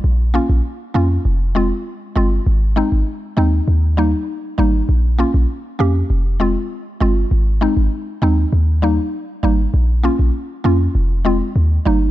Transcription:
<<
  \new Staff \with { instrumentName = "Synth pluck" } { \time 4/4 \key aes \major \tempo 4 = 99 r8 <bes des' f'>8 r8 <bes des' f'>8 r8 <aes c' f'>8 r8 <aes c' f'>8 | r8 <aes c' ees'>8 r8 <aes c' ees'>8 r8 <g bes ees'>8 r8 <g bes ees'>8 | r8 <bes des' f'>8 r8 <bes des' g'>8 r8 <aes c' f'>8 r8 <aes c' f'>8 | r8 <aes c' ees'>8 r8 <aes c' ees'>8 r8 <g bes ees'>8 r8 <g bes ees'>8 |
r8 <bes des' f'>8 r8 <bes des' f'>8 r8 <aes c' f'>8 r8 <g bes ees'>8 | }
  \new Staff \with { instrumentName = "808-style bass" } { \clef bass \time 4/4 \key aes \major bes,,8. bes,,16 r8 f,8 f,,4 r8 g,,8 | aes,,8. aes,,16 r8 ees,8 ees,4 r8 aes,,8 | bes,,8. bes,,16 r8 f,8 f,,4 r8 g,,8 | aes,,8. aes,,16 r8 ees,8 ees,4 r8 aes,,8 |
bes,,8. bes,,16 r8 f,8 f,,4 ees,8 g,,8 | }
>>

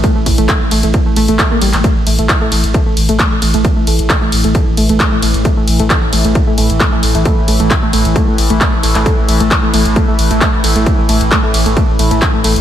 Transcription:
<<
  \new Staff \with { instrumentName = "Synth arpeggio sound" } { \time 4/4 \key c \mixolydian \tempo 4 = 133 a16 a16 r16 a16 a16 r16 a16 a16 r16 a16 a16 a16 r16 bes16 g16 r16 | a16 r16 a16 a16 r16 a16 a16 r16 a16 a16 r16 a16 a16 r16 a16 a16 | r16 a16 a16 r16 a16 a16 r16 a16 a16 r16 a16 a16 r16 a16 a16 r16 | a16 a16 r16 a16 a16 r16 a16 a16 r16 a16 a16 r16 a16 a16 r16 a16 |
a16 r16 a16 a16 r16 a16 a16 r16 a16 a16 r16 a16 a16 r16 a16 a16 | a16 r16 a16 a16 r16 a16 a16 r16 a16 a16 r16 a16 a16 r16 a16 a16 | r16 a16 a16 r16 a16 a16 r16 a16 a16 r16 a16 a16 r16 a16 a16 r16 | }
  \new Staff \with { instrumentName = "Synth drone" } { \clef bass \time 4/4 \key c \mixolydian <a, e>1 | <a, e>1~ | <a, e>1~ | <a, e>1~ |
<a, e>1~ | <a, e>1~ | <a, e>1 | }
  \new Staff \with { instrumentName = "Sub bass" } { \clef bass \time 4/4 \key c \mixolydian r16 a,,16 a,,16 a,,16 r16 a,,16 a,,16 a,,16 r16 a,,16 a,,16 a,,16 r16 a,,16 a,,16 a,,16 | r16 a,,16 a,,16 a,,16 r16 a,,16 a,,16 a,,16 r16 a,,16 a,,16 a,,16 r16 a,,16 a,,16 a,,16 | r16 a,,16 a,,16 a,,16 r16 a,,16 a,,16 a,,16 r16 a,,16 a,,16 a,,16 r16 a,,16 a,,16 a,,16 | r16 a,,16 a,,16 a,,16 r16 a,,16 a,,16 a,,16 r16 a,,16 a,,16 a,,16 r16 a,,16 a,,16 a,,16 |
r16 a,,16 a,,16 a,,16 r16 a,,16 a,,16 a,,16 r16 a,,16 a,,16 a,,16 r16 a,,16 a,,16 a,,16 | r16 a,,16 a,,16 a,,16 r16 a,,16 a,,16 a,,16 r16 a,,16 a,,16 a,,16 r16 a,,16 a,,16 a,,16 | r16 a,,16 a,,16 a,,16 r16 a,,16 a,,16 a,,16 r16 a,,16 a,,16 a,,16 r16 a,,16 a,,16 a,,16 | }
  \new DrumStaff \with { instrumentName = "Drums" } \drummode { \time 4/4 <hh bd>8 <hho bd cymr>16 hh16 <hc hh bd>8 <hho cymr>16 hh16 <hh bd>8 <hho cymr>16 hh16 <hc hh bd>8 <hho cymr>16 <hc hh>16 | <hh bd>8 <hho cymr>16 hh16 <hc hh bd>8 <hho cymr>16 hh16 <hh bd>8 <hho cymr>16 hh16 <hc hh bd>8 <hho cymr>16 hh16 | <hh bd>8 <hho cymr>16 hh16 <hc hh bd>8 <hho cymr>16 hh16 <hh bd>8 <hho cymr>16 hh16 <hc hh bd>8 <hho cymr>16 hh16 | <hh bd>8 <hho cymr>16 hh16 <hc hh bd>8 <hho cymr>16 hh16 <hh bd>8 <hho cymr>16 hh16 <hc hh bd>8 <hho cymr>16 hh16 |
<hh bd>8 <hho cymr>16 hh16 <hc hh bd>8 <hho cymr>16 hh16 <hh bd>8 <hho cymr>16 hh16 <hc hh bd>8 <hho cymr>16 <hc hh>16 | <hh bd>8 <hho cymr>16 hh16 <hc hh bd>8 <hho cymr>16 hh16 <hh bd>8 <hho cymr>16 hh16 <hc hh bd>8 <hho cymr>16 hh16 | <hh bd>8 <hho cymr>16 hh16 <hc hh bd>8 <hho cymr>16 hh16 <hh bd>8 <hho cymr>16 hh16 <hc hh bd>8 <hho cymr>16 hh16 | }
>>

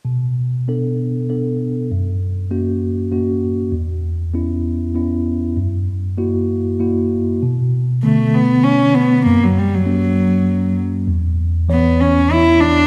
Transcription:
<<
  \new Staff \with { instrumentName = "Cello" } { \time 3/4 \key b \minor \tempo 4 = 98 r2. | r2. | r2. | r2. |
r4 a8 b8 cis'8 b8 | ais16 fis16 g16 fis4.~ fis16 r8 | r4 b8 cis'8 e'8 d'8 | }
  \new Staff \with { instrumentName = "Tine electric piano" } { \time 3/4 \key b \minor b,4 <b d' a'>4 <b d' a'>4 | fis,4 <ais cis' fis'>4 <ais cis' fis'>4 | e,4 <b cis' e'>4 <b cis' e'>4 | fis,4 <ais e' fis'>4 <ais e' fis'>4 |
b,4 <d a b>2 | fis,4 <fis ais cis'>2 | e,4 <e b cis''>2 | }
>>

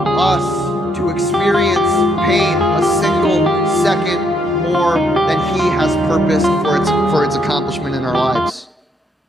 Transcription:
<<
  \new Staff \with { instrumentName = "Clean electric guitar" } { \time 4/4 \key f \minor \tempo 4 = 141 aes'2 r4 g'8 f'8 | g'4 f'8 g'8 aes'8 g'8 f'8 ees'8 | g'2 r4 f'8 ees'8 | g'4 f'8 ees'4. f'8 g'8 |
aes'2 r4 g'8 f'8 | }
  \new Staff \with { instrumentName = "Ambient pad" } { \clef bass \time 4/4 \key f \minor << { f'1~ | f'1~ | f'1~ | f'1 |
f'1 | } \\ { <f, ees aes>1~ | <f, ees aes>1 | <ees, des g>1~ | <ees, des g>1 |
<f, ees aes>1 | } >> }
>>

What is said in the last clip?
us to experience pain a single second more than He has purposed for its, for its accomplishment in our lives.